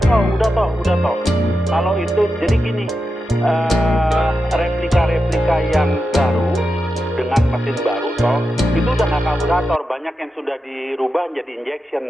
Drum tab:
HH |xxxxxxxxxxxx|xxxxxxxxxxxx|
SD |---o-----o--|---o-o---o--|
BD |o-----o-----|o-----o-----|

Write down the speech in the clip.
toh, udah toh, udah toh. Hmm. Kalau itu jadi gini, eh, replika-replika yang baru dengan mesin baru toh, Hmm. itu udah nggak karburator, banyak yang sudah dirubah jadi injection.